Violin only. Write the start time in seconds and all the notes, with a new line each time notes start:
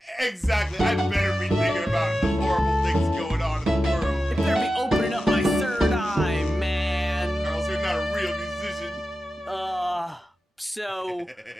0.80 F#5
0.98 F#5
1.16 D5
1.51 E5
1.69 D5
1.87 C#5
2.41 A4
3.67 E5
3.85 E5
4.02 C#5
4.38 E5
4.56 F#5
4.91 D5
5.27 D5
5.44 D5
5.81 D5
6.17 D5